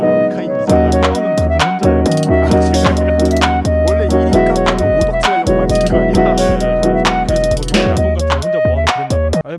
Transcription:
Already playing: grand piano B3 D#4
0.00 grand piano F#3 G#3 B3 D#4, flute D#5
0.47 flute C#5
0.67 808-style bass D#2, grand piano F#3 A#3 C#4 D#4, flute D#5, closed hi-hat
0.72 grand piano F#4
0.92 flute C#5, closed hi-hat
1.03 clap
1.15 flute D#5, closed hi-hat
1.38 808-style bass D#2, closed hi-hat
1.49 flute E5
1.60 flute F#5, clap, closed hi-hat
1.81 808-style bass D#2, grand piano F#3 A#3 C#4 D#4, flute C#5, closed hi-hat
1.85 grand piano F#4
2.06 808-style bass D#3, flute D#5, closed hi-hat
2.12 closed hi-hat
2.17 closed hi-hat
2.23 grand piano F#3, closed hi-hat
2.27 808-style bass D#2, grand piano A#3 C#4 D#4 F#4, flute E5
2.49 808-style bass D#2, grand piano F#3 A#3 C#4 D#4, flute D#5, closed hi-hat
2.53 grand piano F#4
2.74 flute C#5, open hi-hat
2.85 808-style bass D#2, clap
2.97 flute D#5, closed hi-hat
3.17 grand piano F#3 A#3 C#4 D#4, closed hi-hat
3.22 grand piano F#4, closed hi-hat
3.31 flute E5, closed hi-hat
3.37 closed hi-hat
3.42 flute F#5, clap, closed hi-hat
3.65 808-style bass D#2, flute D#5, closed hi-hat
3.88 closed hi-hat
4.09 grand piano F#3 A#3 C#4 D#4, flute C#5, closed hi-hat
4.13 grand piano F#4
4.31 808-style bass E1, grand piano F#3 G#3 B3 E4, flute E5, closed hi-hat
4.35 grand piano F#4
4.56 flute C#5, closed hi-hat
4.67 clap
4.78 808-style bass G#2, flute D#5, closed hi-hat
4.90 808-style bass E1
5.01 808-style bass E1, closed hi-hat
5.13 flute E5
5.24 flute F#5, clap, closed hi-hat
5.45 808-style bass E1, grand piano F#3 G#3 B3 E4, flute C#5, closed hi-hat
5.49 grand piano F#4
5.69 808-style bass E1, flute D#5, closed hi-hat
5.75 closed hi-hat
5.81 closed hi-hat
5.87 grand piano F#3, closed hi-hat
5.91 808-style bass E1, grand piano G#3 B3 E4 F#4, flute E5
6.13 808-style bass E1, grand piano F#3 G#3 B3 E4, flute E5, closed hi-hat
6.17 grand piano F#4
6.38 flute C#5, open hi-hat
6.49 808-style bass E1
6.60 flute D#5, closed hi-hat
6.81 grand piano F#3 G#3 B3 E4, closed hi-hat
6.85 grand piano F#4
6.94 flute E5
7.06 flute F#5, clap, closed hi-hat
7.29 808-style bass E1, flute D#5, closed hi-hat
7.36 closed hi-hat
7.44 closed hi-hat
7.51 808-style bass E1, closed hi-hat
7.57 closed hi-hat
7.63 closed hi-hat
7.68 grand piano F#3, closed hi-hat
7.73 grand piano G#3 B3 E4 F#4, flute C#5, snare, closed hi-hat
7.85 808-style bass E2
7.97 808-style bass D#2, flute D#5, closed hi-hat
8.19 flute C#5, closed hi-hat
8.31 clap
8.42 flute D#5, closed hi-hat
8.65 808-style bass D#2
8.76 flute E5
8.88 flute F#5, clap, closed hi-hat
9.10 808-style bass D#2, flute C#5, closed hi-hat
9.33 808-style bass D#3, flute D#5, closed hi-hat

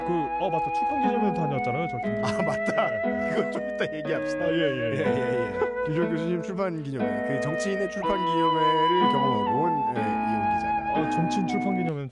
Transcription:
0.00 nylon-string guitar E3, flute G#5
1.03 nylon-string guitar G#3 B3
1.54 flute F#5
2.03 nylon-string guitar G#3, flute E5
3.03 nylon-string guitar G#3 B3
3.55 flute D#5
4.04 nylon-string guitar D#3, flute C#5
5.04 nylon-string guitar A3 B3, flute B4
6.02 nylon-string guitar A3
6.98 nylon-string guitar A3 B3, flute D#5
8.02 nylon-string guitar E3, flute B5
9.00 nylon-string guitar G#3 B3
9.47 flute A5
9.95 nylon-string guitar A2 A3 C#4, flute G#5
10.95 nylon-string guitar B2 A3 D#4
11.49 flute F#5

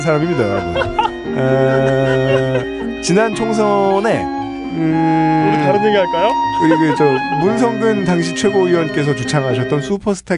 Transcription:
Already playing: steel-string acoustic guitar G2 G3 F4, violin F5
0.21 steel-string acoustic guitar D3 F4, violin F5
0.48 steel-string acoustic guitar B3
0.73 steel-string acoustic guitar C3
0.99 steel-string acoustic guitar D3
1.04 violin D#5
1.24 steel-string acoustic guitar D#3 A#3 C#4 G4
1.51 steel-string acoustic guitar G4
1.76 steel-string acoustic guitar A#3
2.03 steel-string acoustic guitar G4
2.28 steel-string acoustic guitar A#2 G4
2.55 steel-string acoustic guitar C#4
2.81 steel-string acoustic guitar A#3
2.86 violin D#5
3.07 steel-string acoustic guitar G4
3.32 steel-string acoustic guitar C#3 F4
3.38 violin F5
3.84 steel-string acoustic guitar F3
3.90 violin G#5
3.95 violin G5
4.03 violin G#5
4.12 steel-string acoustic guitar C#4
4.37 steel-string acoustic guitar G#2
4.41 violin G5
4.64 steel-string acoustic guitar C4
4.89 steel-string acoustic guitar F3, violin G#5
5.16 steel-string acoustic guitar C#4
5.40 steel-string acoustic guitar C#3 F4
5.91 steel-string acoustic guitar F3, violin A#5
6.18 steel-string acoustic guitar C#4
6.43 steel-string acoustic guitar G#2
6.69 steel-string acoustic guitar C4
6.95 steel-string acoustic guitar F3, violin G#5
7.21 steel-string acoustic guitar C#4
7.46 steel-string acoustic guitar C3 G4, violin D#5
7.97 steel-string acoustic guitar D#3
8.22 steel-string acoustic guitar C4
8.47 steel-string acoustic guitar C3
8.74 steel-string acoustic guitar G#3
8.99 steel-string acoustic guitar D#3
9.25 steel-string acoustic guitar C4
9.50 steel-string acoustic guitar C3 G4

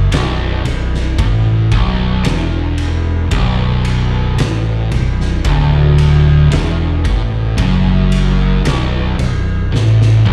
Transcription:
Already playing: distorted electric guitar F#2
0.11 fingered electric bass B0, distorted electric guitar B1, snare, ride
0.63 fingered electric bass B0, distorted electric guitar B1, ride
0.94 snare
1.18 fingered electric bass A1, distorted electric guitar A2, kick, ride
1.71 fingered electric bass B0, distorted electric guitar B1, kick, ride
2.24 fingered electric bass E1, distorted electric guitar E2, snare, ride
2.78 ride
3.31 fingered electric bass B0, distorted electric guitar B1, kick, ride
3.85 ride
4.38 fingered electric bass A1, distorted electric guitar A2, snare, ride
4.92 fingered electric bass B0, distorted electric guitar B1, ride
5.20 snare
5.44 fingered electric bass D1, distorted electric guitar D2, kick, ride
5.98 ride
6.50 fingered electric bass E1, distorted electric guitar E2, snare, ride
7.04 fingered electric bass A1, distorted electric guitar A2, kick, ride
7.57 fingered electric bass F#1, distorted electric guitar F#2, kick, ride
8.12 ride
8.64 fingered electric bass B0, distorted electric guitar B1, snare, ride
9.18 fingered electric bass B0, distorted electric guitar B1, ride
9.72 fingered electric bass A1, distorted electric guitar A2, snare
10.02 snare
10.25 fingered electric bass B0, distorted electric guitar B1, high tom

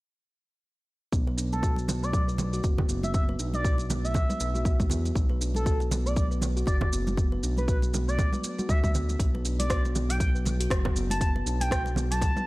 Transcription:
1.12 analog synth bass B1, kalimba B3, kick, shaker
1.27 kalimba B4, muted conga
1.37 kalimba D4, shaker
1.53 analog synth lead A4, muted conga, high conga, shaker
1.63 kalimba F#4, kick, shaker
1.76 muted conga, shaker
1.88 kalimba B3, high conga, low conga, shaker
2.03 kalimba A3, analog synth lead D5, shaker
2.13 kalimba F#3, analog synth lead D5, kick, muted conga, shaker
2.28 kalimba B4, shaker
2.38 muted conga, high conga, low conga, shaker
2.53 kalimba F#4, shaker
2.64 analog synth bass F#1, kalimba F#4, kick, muted conga, shaker
2.78 kick, low conga
2.89 analog synth bass F#1, kalimba B3, shaker
3.03 analog synth lead E5, muted conga, high conga, shaker
3.14 kalimba B3, analog synth lead E5, kick, shaker
3.29 kalimba B4, muted conga
3.39 analog synth bass B1, kalimba D4, shaker
3.53 analog synth lead D5, muted conga, high conga, shaker
3.65 kalimba F#4, kick, shaker
3.78 muted conga, shaker
3.90 kalimba B3, high conga, low conga, shaker
4.04 kalimba A3, analog synth lead E5, shaker
4.14 kalimba F#3, kick, muted conga, low conga, shaker
4.29 kalimba B4, high conga, shaker
4.40 analog synth bass B1, muted conga, shaker
4.55 kalimba F#4, high conga, shaker
4.65 kalimba F#4, kick, muted conga, high conga, shaker
4.80 kick, high conga, shaker
4.90 analog synth bass E2, kalimba B3, low conga, shaker
5.05 muted conga, shaker
5.16 analog synth bass B1, kalimba B3, kick, shaker
5.29 kalimba B4, muted conga
5.41 kalimba D4, shaker
5.54 analog synth lead A4, muted conga, high conga, shaker
5.66 kalimba F#4, kick, shaker
5.80 muted conga, shaker
5.91 kalimba B3, high conga, low conga, shaker
6.06 kalimba A3, analog synth lead D5, shaker
6.16 kalimba F#3, analog synth lead D5, kick, muted conga, shaker
6.31 kalimba B4, shaker
6.41 muted conga, high conga, low conga, shaker
6.57 kalimba F#4, shaker
6.66 analog synth bass F#1, kalimba F#4, analog synth lead D5, kick, muted conga, shaker
6.81 analog synth lead D5, kick, low conga
6.93 analog synth bass F#1, kalimba B3, shaker
7.07 muted conga, high conga, shaker
7.17 kalimba B3, kick, shaker
7.32 kalimba B4, muted conga
7.43 analog synth bass B1, kalimba D4, shaker
7.57 analog synth lead B4, muted conga, high conga, shaker
7.68 kalimba F#4, analog synth lead B4, kick, shaker
7.82 muted conga, shaker
7.93 kalimba B3, high conga, low conga, shaker
8.08 kalimba A3, analog synth lead D5, shaker
8.19 kalimba F#3, kick, muted conga, low conga, shaker
8.33 kalimba B4, high conga, shaker
8.44 muted conga, shaker
8.59 kalimba F#4, high conga, shaker
8.69 analog synth bass D2, kalimba F#4, analog synth lead E5, kick, muted conga, high conga, shaker
8.84 analog synth lead E5, kick, high conga, shaker
8.94 kalimba B3, low conga, shaker
9.09 muted conga, shaker
9.20 analog synth bass B1, kalimba B3, kick, closed hi-hat, shaker
9.34 kalimba B4, muted conga
9.45 kalimba D4, shaker
9.59 analog synth lead D5, closed hi-hat, muted conga, high conga, shaker
9.70 kalimba F#4, kick, cross-stick, closed hi-hat, shaker
9.85 muted conga, shaker
9.95 kalimba B3, high conga, low conga, shaker
10.09 kalimba F#3, analog synth lead G5, closed hi-hat, shaker
10.20 kalimba F#3, analog synth lead G5, kick, closed hi-hat, muted conga, shaker
10.35 kalimba B4, shaker
10.45 muted conga, high conga, low conga, shaker
10.60 kalimba F#4, closed hi-hat, shaker
10.70 analog synth bass F#1, kick, cross-stick, closed hi-hat, muted conga, shaker
10.85 kick, cross-stick, low conga
10.96 analog synth bass F#1, kalimba B3, shaker
11.10 analog synth lead A5, closed hi-hat, muted conga, high conga, shaker
11.21 kalimba B3, analog synth lead A5, kick, closed hi-hat, shaker
11.36 kalimba B4, muted conga
11.46 analog synth bass B1, kalimba D4, shaker
11.60 analog synth lead G5, closed hi-hat, muted conga, high conga, shaker
11.71 kalimba F#4, kick, cross-stick, closed hi-hat, shaker
11.86 muted conga, shaker
11.96 kalimba B3, high conga, low conga, shaker
12.11 kalimba F#3, analog synth lead A5, closed hi-hat, shaker
12.21 kalimba F#3, kick, closed hi-hat, muted conga, low conga, shaker
12.37 kalimba B4, high conga, shaker

